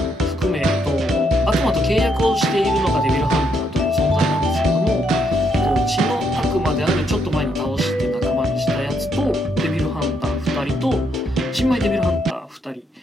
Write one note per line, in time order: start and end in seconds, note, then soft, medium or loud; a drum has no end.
0.00 0.17 D#2 medium
0.00 0.10 E4 medium
0.00 0.10 G4 medium
0.00 0.10 A4 medium
0.00 0.17 D5 medium
0.00 0.10 E5 medium
0.20 0.48 E2 loud
0.20 0.32 D4 loud
0.20 0.32 E4 loud
0.20 0.32 G4 loud
0.20 0.32 B4 loud
0.20 0.32 E5 loud
0.20 kick loud
0.20 closed hi-hat loud
0.20 tambourine soft
0.41 0.54 D4 medium
0.41 0.54 E4 medium
0.41 0.54 G4 medium
0.41 0.54 B4 medium
0.41 0.54 D5 loud
0.41 kick medium
0.41 closed hi-hat medium
0.41 muted conga soft
0.52 0.62 F#2 medium
0.58 0.64 E5 medium
0.63 0.83 G2 medium
0.63 0.76 D4 medium
0.63 0.76 E4 medium
0.63 0.76 G4 medium
0.63 0.77 B4 medium
0.63 0.77 E5 medium
0.63 snare loud
0.63 clap loud
0.63 closed hi-hat medium
0.63 tambourine loud
0.63 high conga medium
0.67 1.12 D5 medium
0.86 1.05 E2 medium
0.86 0.99 D4 medium
0.86 0.99 E4 medium
0.86 0.99 G4 medium
0.86 0.99 B4 medium
0.86 0.99 E5 medium
0.86 closed hi-hat medium
0.86 tambourine medium
0.86 low conga medium
0.98 snare soft
0.98 closed hi-hat medium
1.09 1.28 E3 loud
1.09 1.21 D4 loud
1.09 1.21 E4 medium
1.09 1.21 G4 medium
1.09 1.22 B4 medium
1.09 1.22 E5 loud
1.09 2.02 E5 medium
1.09 kick medium
1.09 closed hi-hat loud
1.09 tambourine medium
1.09 high conga medium
1.31 1.69 B1 loud
1.31 1.43 D4 medium
1.31 1.43 E4 medium
1.31 1.43 G4 medium
1.31 1.43 B4 medium
1.31 1.44 E5 medium
1.31 kick loud
1.31 snare soft
1.31 closed hi-hat medium
1.31 tambourine medium
1.31 muted conga soft
1.42 high conga medium
1.53 1.65 D4 medium
1.53 1.65 E4 medium
1.53 1.65 G4 medium
1.53 1.66 B4 medium
1.53 1.66 E5 medium
1.53 snare loud
1.53 clap medium
1.53 closed hi-hat medium
1.53 tambourine loud
1.53 muted conga soft
1.75 1.94 B1 medium
1.75 1.87 D4 medium
1.75 1.88 E4 medium
1.75 1.88 G4 medium
1.75 1.88 B4 medium
1.75 1.88 E5 loud
1.75 closed hi-hat medium
1.75 tambourine medium
1.75 low conga medium
1.98 2.17 C2 loud
1.98 2.10 C4 loud
1.98 2.10 E4 medium
1.98 2.10 G4 medium
1.98 2.10 A4 medium
1.98 2.10 E5 loud
1.98 2.22 G5 loud
1.98 kick loud
1.98 closed hi-hat loud
1.98 muted conga soft
2.19 2.58 D2 medium
2.19 2.32 C4 medium
2.19 2.32 E4 medium
2.19 2.32 G4 medium
2.19 2.32 A4 medium
2.19 2.32 E5 medium
2.19 2.67 G5 loud
2.19 kick medium
2.19 closed hi-hat medium
2.19 tambourine soft
2.42 2.54 C4 medium
2.42 2.55 E4 medium
2.42 2.54 G4 medium
2.42 2.55 A4 medium
2.42 2.55 E5 medium
2.42 snare loud
2.42 clap loud
2.42 closed hi-hat medium
2.42 tambourine medium
2.42 muted conga soft
2.42 high conga medium
2.64 2.83 C2 medium
2.64 2.76 C4 medium
2.64 2.77 E4 medium
2.64 2.77 G4 medium
2.64 2.77 A4 medium
2.64 2.77 E5 medium
2.64 3.51 A5 loud
2.64 closed hi-hat medium
2.64 tambourine medium
2.64 low conga medium
2.76 snare soft
2.76 closed hi-hat medium
2.87 3.15 A1 medium
2.87 2.99 C4 loud
2.87 2.99 E4 medium
2.87 2.99 G4 medium
2.87 2.99 A4 medium
2.87 2.99 E5 loud
2.87 kick loud
2.87 closed hi-hat loud
2.87 tambourine medium
2.87 high conga medium
3.08 3.21 C4 medium
3.08 3.21 E4 medium
3.08 3.21 G4 medium
3.08 3.21 A4 medium
3.08 3.21 E5 medium
3.08 kick loud
3.08 snare soft
3.08 closed hi-hat medium
3.08 tambourine medium
3.19 3.29 B1 medium
3.19 high conga medium
3.31 3.50 C2 loud
3.31 3.43 C4 medium
3.31 3.43 E4 medium
3.31 3.43 G4 medium
3.31 3.43 A4 medium
3.31 3.43 E5 loud
3.31 snare loud
3.31 clap medium
3.31 closed hi-hat medium
3.31 tambourine medium
3.53 3.72 D#2 medium
3.53 3.65 C4 medium
3.53 3.65 E4 medium
3.53 3.65 G4 medium
3.53 3.66 A4 medium
3.53 3.66 E5 loud
3.53 closed hi-hat medium
3.53 tambourine medium
3.53 muted conga soft
3.53 low conga medium
3.75 4.04 E2 loud
3.75 3.87 B3 loud
3.75 3.87 D4 medium
3.75 3.88 E4 medium
3.75 3.88 G4 medium
3.75 3.88 D5 loud
3.75 kick loud
3.75 closed hi-hat medium
3.80 4.12 E5 loud
3.98 4.10 B3 medium
3.98 4.10 D4 medium
3.98 4.10 E4 medium
3.98 4.10 G4 medium
3.98 4.10 D5 medium
3.98 kick medium
3.98 closed hi-hat medium
3.98 tambourine soft
4.09 4.19 F#2 medium
4.09 4.45 A5 loud
4.20 4.39 G2 loud
4.20 4.33 B3 medium
4.20 4.33 D4 medium
4.20 4.33 E4 medium
4.20 4.33 G4 medium
4.20 4.33 D5 medium
4.20 snare loud
4.20 clap medium
4.20 closed hi-hat loud
4.20 tambourine medium
4.20 high conga medium
4.41 4.61 E2 medium
4.41 4.54 B3 medium
4.41 4.54 D4 medium
4.41 4.54 E4 medium
4.41 4.55 G4 medium
4.41 4.55 D5 medium
4.41 4.50 G5 loud
4.41 closed hi-hat medium
4.41 tambourine medium
4.41 muted conga soft
4.41 low conga medium
4.54 4.89 E5 loud
4.54 snare soft
4.54 closed hi-hat medium
4.64 4.84 E3 loud
4.64 4.77 B3 loud
4.64 4.77 D4 medium
4.64 4.77 E4 medium
4.64 4.77 G4 medium
4.64 4.77 D5 loud
4.64 kick loud
4.64 closed hi-hat medium
4.64 tambourine medium
4.64 high conga medium
4.87 5.25 B1 loud
4.87 4.99 B3 medium
4.87 4.99 D4 medium
4.87 4.99 E4 medium
4.87 4.99 G4 medium
4.87 4.99 D5 medium
4.87 5.03 D5 medium
4.87 kick loud
4.87 closed hi-hat medium
4.87 tambourine medium
4.98 high conga medium
5.03 5.10 F#5 medium
5.09 5.22 B3 medium
5.09 5.22 D4 medium
5.09 5.22 E4 medium
5.09 5.22 G4 medium
5.09 5.22 E5 medium
5.09 5.49 E5 medium
5.09 snare loud
5.09 clap medium
5.09 closed hi-hat medium
5.09 tambourine medium
5.31 5.50 F#1 medium
5.31 5.44 B3 medium
5.31 5.44 D4 medium
5.31 5.44 E4 medium
5.31 5.44 G4 medium
5.31 5.44 D5 medium
5.31 open hi-hat medium
5.31 tambourine medium
5.31 muted conga soft
5.31 low conga medium
5.50 5.66 B3 medium
5.50 5.66 D4 medium
5.50 5.56 G5 medium
5.50 muted conga soft
5.54 5.73 G1 loud
5.54 5.66 F#4 medium
5.54 5.66 G4 medium
5.54 5.66 D5 loud
5.54 5.96 F#5 loud
5.54 kick loud
5.54 closed hi-hat loud
5.54 tambourine soft
5.75 5.95 A1 medium
5.75 5.88 B3 medium
5.75 5.88 D4 medium
5.75 5.88 F#4 medium
5.75 5.88 G4 medium
5.75 5.88 D5 medium
5.75 kick loud
5.75 closed hi-hat medium
5.75 tambourine soft
5.75 muted conga soft
5.98 6.17 G1 medium
5.98 6.10 B3 medium
5.98 6.11 D4 medium
5.98 6.11 F#4 medium
5.98 6.11 G4 medium
5.98 6.11 D5 medium
5.98 6.62 G5 medium
5.98 snare loud
5.98 clap loud
5.98 closed hi-hat medium
5.98 tambourine medium
5.98 muted conga soft
5.98 high conga medium
6.10 closed hi-hat soft
6.21 6.44 E1 medium
6.21 6.33 B3 medium
6.21 6.33 D4 medium
6.21 6.33 F#4 medium
6.21 6.33 G4 medium
6.21 6.33 D5 medium
6.21 closed hi-hat medium
6.21 tambourine medium
6.21 muted conga soft
6.21 low conga medium
6.32 snare soft
6.32 closed hi-hat medium
6.43 6.72 F#1 loud
6.43 6.56 B3 loud
6.43 6.56 D4 medium
6.43 6.56 F#4 medium
6.43 6.56 G4 loud
6.43 6.56 D5 loud
6.43 kick medium
6.43 closed hi-hat medium
6.43 tambourine medium
6.43 high conga medium
6.66 6.78 B3 loud
6.66 6.78 D4 medium
6.66 6.78 F#4 medium
6.66 6.78 G4 medium
6.66 6.78 D5 loud
6.66 kick loud
6.66 closed hi-hat medium
6.66 tambourine medium
6.66 muted conga soft
6.76 6.86 G1 medium
6.76 high conga medium
6.87 7.07 F#1 loud
6.87 7.00 B3 medium
6.87 7.00 D4 medium
6.87 7.00 F#4 medium
6.87 7.00 G4 medium
6.87 7.00 D5 medium
6.87 snare loud
6.87 clap medium
6.87 closed hi-hat medium
6.87 tambourine medium
7.10 7.30 F#1 medium
7.10 7.23 B3 medium
7.10 7.23 D4 medium
7.10 7.23 F#4 medium
7.10 7.23 G4 medium
7.10 7.23 B4 medium
7.10 kick medium
7.10 closed hi-hat medium
7.10 tambourine medium
7.10 low conga medium
7.33 7.52 G1 medium
7.33 7.45 B3 loud
7.33 7.45 D4 medium
7.33 7.45 G4 medium
7.33 7.45 D5 loud
7.33 kick loud
7.33 closed hi-hat medium
7.33 muted conga soft
7.55 7.67 B3 medium
7.55 7.67 D4 medium
7.55 7.67 G4 medium
7.55 7.67 D5 medium
7.55 closed hi-hat medium
7.65 7.75 G1 medium
7.76 7.96 G2 medium
7.76 7.90 B3 medium
7.76 7.90 D4 medium
7.76 7.90 G4 medium
7.76 8.24 B4 medium
7.76 7.90 D5 medium
7.76 snare loud
7.76 closed hi-hat medium
7.76 high conga medium
8.00 8.38 D2 medium
8.00 8.12 B3 medium
8.00 8.12 D4 medium
8.00 8.12 G4 medium
8.00 8.12 D5 medium
8.00 kick medium
8.00 closed hi-hat medium
8.00 low conga medium
8.22 8.34 B3 medium
8.22 8.34 D4 medium
8.22 8.34 G4 medium
8.22 8.34 D5 loud
8.22 8.69 E5 medium
8.22 kick medium
8.22 closed hi-hat medium
8.22 high conga medium
8.22 low conga medium
8.44 8.63 B1 medium
8.44 8.56 B3 medium
8.44 8.57 D4 medium
8.44 8.57 G4 medium
8.44 8.57 D5 medium
8.44 kick medium
8.44 closed hi-hat medium
8.44 muted conga soft
8.55 high conga medium
8.67 8.86 A1 medium
8.67 8.79 B3 medium
8.67 8.79 D4 medium
8.67 8.79 G4 medium
8.67 8.79 D5 medium
8.67 8.78 D5 medium
8.67 snare loud
8.67 closed hi-hat medium
8.89 9.08 F#1 medium
8.89 9.01 B3 medium
8.89 9.02 D4 medium
8.89 9.01 G4 medium
8.89 9.02 A4 medium
8.89 9.76 D5 medium
8.89 closed hi-hat medium
8.89 low conga medium
9.11 9.31 G1 loud
9.11 9.24 B3 medium
9.11 9.24 D4 medium
9.11 9.24 G4 medium
9.11 9.24 D5 medium
9.11 closed hi-hat medium
9.33 9.46 B3 medium
9.33 9.46 D4 medium
9.33 9.46 G4 medium
9.33 9.46 D5 medium
9.33 closed hi-hat medium
9.33 muted conga soft
9.45 9.55 G1 medium
9.56 9.76 G2 loud
9.56 9.69 B3 medium
9.56 9.69 D4 medium
9.56 9.69 G4 medium
9.56 9.69 B4 medium
9.56 snare medium
9.56 closed hi-hat medium
9.56 high conga medium
9.79 10.17 D2 medium
9.79 9.91 B3 medium
9.79 9.91 D4 medium
9.79 9.91 G4 medium
9.79 9.91 D5 medium
9.79 kick medium
9.79 closed hi-hat medium
9.79 muted conga soft
9.79 low conga medium
10.01 10.13 B3 loud
10.01 10.13 D4 medium
10.01 10.13 G4 medium
10.01 10.13 D5 loud
10.01 closed hi-hat medium
10.01 muted conga soft
10.01 high conga medium
10.01 low conga medium
10.24 10.62 D2 medium
10.24 10.36 B3 medium
10.24 10.36 D4 medium
10.24 10.36 G4 medium
10.24 10.36 D5 loud
10.24 kick medium
10.24 snare soft
10.24 closed hi-hat medium
10.24 muted conga soft
10.35 high conga medium
10.46 10.59 B3 medium
10.46 10.59 D4 medium
10.46 10.59 G4 medium
10.46 10.59 D5 medium
10.46 snare loud
10.46 closed hi-hat medium
10.46 muted conga soft
10.68 10.88 B1 medium
10.68 10.81 B3 medium
10.68 10.81 D4 medium
10.68 10.81 G4 medium
10.68 10.81 E5 medium
10.68 kick medium
10.68 closed hi-hat medium
10.68 low conga medium
10.81 closed hi-hat soft
10.91 11.10 C2 loud
10.91 11.03 C4 loud
10.91 11.03 E4 medium
10.91 11.03 G4 loud
10.91 11.03 E5 loud
10.91 kick loud
10.91 closed hi-hat medium
11.13 11.25 C4 medium
11.13 11.25 E4 medium
11.13 11.26 G4 medium
11.13 11.26 A4 medium
11.13 closed hi-hat medium
11.26 11.35 C2 medium
11.36 11.55 C3 medium
11.36 11.48 C4 medium
11.36 11.48 E4 medium
11.36 11.48 G4 medium
11.36 11.79 C5 medium
11.36 11.48 E5 medium
11.36 snare loud
11.36 closed hi-hat medium
11.36 muted conga soft
11.36 high conga medium
11.59 11.96 G1 medium
11.59 11.71 C4 medium
11.59 11.71 E4 medium
11.59 11.71 G4 medium
11.59 11.71 E5 medium
11.59 kick medium
11.59 closed hi-hat medium
11.59 low conga medium
11.71 snare soft
11.81 11.93 C4 medium
11.81 11.93 E4 medium
11.81 11.93 G4 medium
11.81 11.93 E5 loud
11.81 12.28 E5 medium
11.81 kick medium
11.81 closed hi-hat medium
11.81 muted conga soft
11.81 high conga medium
11.81 low conga medium
12.03 12.22 E2 medium
12.03 12.16 C4 medium
12.03 12.16 E4 medium
12.03 12.16 G4 medium
12.03 12.16 E5 medium
12.03 kick medium
12.03 closed hi-hat medium
12.14 high conga medium
12.25 12.31 D2 medium
12.25 12.31 C4 medium
12.25 12.31 E4 medium
12.25 12.31 G4 medium
12.25 12.31 E5 medium
12.25 snare loud
12.25 closed hi-hat medium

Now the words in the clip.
含め、えっと、悪魔と契約をしているのがデビルハンターという存在なんですけれども、えっと、血の悪魔であるちょっと前に倒して仲間にしたやつとデビルハンター2人と 新米デビルハンター2人